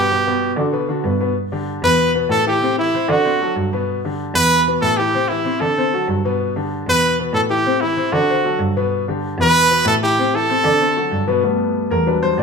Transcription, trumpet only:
0, 0, Header, 1, 2, 480
1, 0, Start_track
1, 0, Key_signature, 1, "major"
1, 0, Tempo, 314961
1, 152, Time_signature, 4, 2, 24, 8
1, 18931, End_track
2, 0, Start_track
2, 0, Title_t, "Trumpet"
2, 0, Program_c, 0, 56
2, 0, Note_on_c, 0, 67, 93
2, 816, Note_off_c, 0, 67, 0
2, 2800, Note_on_c, 0, 71, 109
2, 3242, Note_off_c, 0, 71, 0
2, 3524, Note_on_c, 0, 69, 98
2, 3741, Note_off_c, 0, 69, 0
2, 3774, Note_on_c, 0, 67, 93
2, 4210, Note_off_c, 0, 67, 0
2, 4254, Note_on_c, 0, 64, 91
2, 4728, Note_on_c, 0, 66, 93
2, 4751, Note_off_c, 0, 64, 0
2, 5439, Note_off_c, 0, 66, 0
2, 6632, Note_on_c, 0, 71, 117
2, 7078, Note_off_c, 0, 71, 0
2, 7341, Note_on_c, 0, 69, 102
2, 7576, Note_on_c, 0, 67, 97
2, 7599, Note_off_c, 0, 69, 0
2, 8052, Note_on_c, 0, 64, 87
2, 8075, Note_off_c, 0, 67, 0
2, 8550, Note_on_c, 0, 69, 89
2, 8572, Note_off_c, 0, 64, 0
2, 9270, Note_off_c, 0, 69, 0
2, 10502, Note_on_c, 0, 71, 106
2, 10935, Note_off_c, 0, 71, 0
2, 11194, Note_on_c, 0, 69, 94
2, 11302, Note_off_c, 0, 69, 0
2, 11433, Note_on_c, 0, 67, 91
2, 11901, Note_on_c, 0, 64, 89
2, 11924, Note_off_c, 0, 67, 0
2, 12388, Note_on_c, 0, 66, 85
2, 12411, Note_off_c, 0, 64, 0
2, 13110, Note_off_c, 0, 66, 0
2, 14347, Note_on_c, 0, 71, 121
2, 15001, Note_off_c, 0, 71, 0
2, 15053, Note_on_c, 0, 69, 97
2, 15156, Note_off_c, 0, 69, 0
2, 15290, Note_on_c, 0, 67, 91
2, 15774, Note_on_c, 0, 69, 95
2, 15797, Note_off_c, 0, 67, 0
2, 17204, Note_off_c, 0, 69, 0
2, 18931, End_track
0, 0, End_of_file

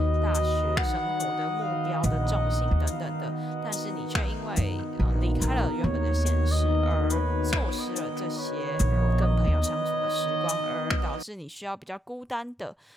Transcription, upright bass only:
0, 0, Header, 1, 2, 480
1, 0, Start_track
1, 0, Tempo, 845070
1, 1398, Time_signature, 4, 2, 24, 8
1, 6377, End_track
2, 0, Start_track
2, 0, Title_t, "Upright bass"
2, 0, Program_c, 0, 32
2, 0, Note_on_c, 0, 39, 100
2, 420, Note_off_c, 0, 39, 0
2, 1157, Note_on_c, 0, 34, 101
2, 1513, Note_off_c, 0, 34, 0
2, 1540, Note_on_c, 0, 39, 77
2, 1626, Note_off_c, 0, 39, 0
2, 2597, Note_on_c, 0, 42, 82
2, 2724, Note_off_c, 0, 42, 0
2, 2837, Note_on_c, 0, 34, 88
2, 3054, Note_off_c, 0, 34, 0
2, 3076, Note_on_c, 0, 34, 86
2, 3203, Note_off_c, 0, 34, 0
2, 3316, Note_on_c, 0, 39, 101
2, 4259, Note_off_c, 0, 39, 0
2, 4998, Note_on_c, 0, 34, 103
2, 5354, Note_off_c, 0, 34, 0
2, 5381, Note_on_c, 0, 39, 80
2, 5466, Note_off_c, 0, 39, 0
2, 6377, End_track
0, 0, End_of_file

